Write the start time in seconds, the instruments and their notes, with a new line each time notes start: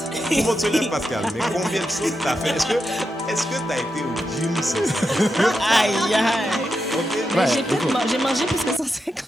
Already playing: string section E2 E3 G3 D5 F#5, supersaw synth E3 E4 G4 D5 F#5, tine electric piano E3 B3 G4 D5 F#5, riser
0.06 closed hi-hat
0.16 supersaw synth E3 E4 G4 D5 F#5, kalimba D5
0.25 kalimba D5, clap, closed hi-hat
0.45 kalimba A4, closed hi-hat
0.63 tine electric piano E3 B3 G4 D5 F#5, clap, closed hi-hat
0.84 closed hi-hat
1.04 clap, closed hi-hat
1.23 string section A3 G4, closed hi-hat
1.27 closed hi-hat
1.30 closed hi-hat
1.41 tine electric piano E3 E4 G4 A4, supersaw synth E3 E4 A4 D5 G5, clap, closed hi-hat
1.45 tine electric piano D5
1.63 closed hi-hat
1.73 supersaw synth E3 E4 A4 D5 G5
1.82 clap, closed hi-hat
2.02 closed hi-hat
2.21 clap, closed hi-hat
2.39 tine electric piano E3 E4 G4 A4, kalimba E5, closed hi-hat
2.43 tine electric piano D5
2.61 kalimba G5, clap, closed hi-hat
2.80 closed hi-hat
2.84 closed hi-hat
2.87 closed hi-hat
2.91 kalimba G5
2.98 tine electric piano E3 E4 G4 A4, supersaw synth E3 E4 A4 D5 G5, clap, closed hi-hat
3.02 tine electric piano D5
3.19 kalimba B5, closed hi-hat
3.30 supersaw synth E3 E4 A4 D5 G5, kalimba B5
3.39 clap, closed hi-hat
3.59 closed hi-hat
3.76 tine electric piano E3 E4 G4 A4 D5, kalimba B5, clap, closed hi-hat
3.98 closed hi-hat
4.18 clap, closed hi-hat
4.27 tine electric piano E3 E4 G4 A4 E5
4.37 closed hi-hat
4.41 closed hi-hat
4.44 closed hi-hat
4.57 string section A2 C4 B5, supersaw synth A3 E4 B4 C5 G5, synth arpeggio sound E4, clap, closed hi-hat
4.68 synth arpeggio sound G4
4.76 synth arpeggio sound E4, clap, closed hi-hat
4.87 supersaw synth A3 E4 B4 C5 G5, synth arpeggio sound C5
4.96 synth arpeggio sound E5, clap, closed hi-hat
5.07 synth arpeggio sound C5
5.16 synth arpeggio sound E4, clap, closed hi-hat
5.26 synth arpeggio sound G4
5.35 supersaw synth A3 E4 B4 C5 G5, synth arpeggio sound E4, clap, closed hi-hat
5.46 synth arpeggio sound G4
5.55 synth arpeggio sound E4, kalimba E5, clap, closed hi-hat
5.66 supersaw synth A3 E4 B4 C5 G5, synth arpeggio sound C5
5.75 synth arpeggio sound E5, kalimba G5, clap, closed hi-hat
5.85 synth arpeggio sound C5
5.94 synth arpeggio sound E4, kalimba D5, clap, closed hi-hat
5.98 closed hi-hat
6.01 closed hi-hat
6.05 synth arpeggio sound G4
6.13 supersaw synth A3 E4 B4 C5 G5, synth arpeggio sound E4, clap, closed hi-hat
6.24 synth arpeggio sound G4
6.33 synth arpeggio sound E4, clap, closed hi-hat
6.44 supersaw synth A3 E4 B4 C5 G5, synth arpeggio sound C5, kalimba D5
6.53 kalimba D5, synth arpeggio sound E5, clap, closed hi-hat
6.64 synth arpeggio sound C5, high woodblock
6.72 synth arpeggio sound E4, kalimba A4, clap, closed hi-hat
6.83 synth arpeggio sound G4
6.92 supersaw synth A3 E4 B4 C5 G5, synth arpeggio sound E4, clap, closed hi-hat
7.03 synth arpeggio sound G4
7.12 synth arpeggio sound E4, clap, closed hi-hat
7.22 supersaw synth A3 E4 B4 C5 G5, synth arpeggio sound C5
7.31 synth arpeggio sound E5, clap, closed hi-hat
7.42 synth arpeggio sound C5
7.51 synth arpeggio sound E4, clap, closed hi-hat
7.55 closed hi-hat
7.57 closed hi-hat
7.62 synth arpeggio sound G4
7.70 string section B2 F#3 D4 A4, supersaw synth A3 E4 B4 F#5, synth arpeggio sound E4, clap, closed hi-hat
7.81 synth arpeggio sound F#4, clap
7.90 synth arpeggio sound E4, clap, closed hi-hat
8.01 supersaw synth A3 E4 B4 F#5, synth arpeggio sound B4, clap
8.10 supersaw synth A3 E4 B4 F#5, synth arpeggio sound E4, clap, closed hi-hat
8.21 synth arpeggio sound F#4, clap
8.29 synth arpeggio sound E4, clap, closed hi-hat
8.40 supersaw synth A3 E4 B4 F#5, synth arpeggio sound B4, clap
8.49 supersaw synth A3 E4 B4 F#5, synth arpeggio sound E4, clap, closed hi-hat
8.60 synth arpeggio sound F#4, clap
8.69 synth arpeggio sound E4, kalimba E5, clap, closed hi-hat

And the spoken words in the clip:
Tout le monde se lève, Pascal. Mais combien de choses t'as fait? Est-ce que est-ce que t'as été au gym 150 fois? Aïe, aïe. OK? Ben, Ouais, j'ai peut-être écoute. ma- j'ai mangé plus que 150.